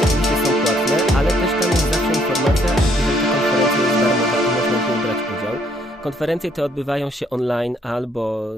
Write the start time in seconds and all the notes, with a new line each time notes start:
Already playing: A3 D4 F4 A4
0.03 kick, closed hi-hat
0.07 closed hi-hat
0.10 closed hi-hat
0.24 closed hi-hat
0.45 closed hi-hat
0.66 closed hi-hat
0.87 closed hi-hat
0.99 closed hi-hat
1.08 kick, closed hi-hat
1.30 closed hi-hat
1.62 closed hi-hat
1.72 kick, closed hi-hat
1.76 closed hi-hat
1.79 closed hi-hat
1.93 closed hi-hat
2.14 closed hi-hat
2.35 closed hi-hat
2.46 kick
2.56 closed hi-hat
2.68 closed hi-hat
2.77 A3 D4 F4 D5, kick, crash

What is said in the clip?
oczywiście są płatne, ale też tam jest zawsze informacja, jeżeli ta konferencja jest darmowa i można w niej brać udział. Konferencje te odbywają się online albo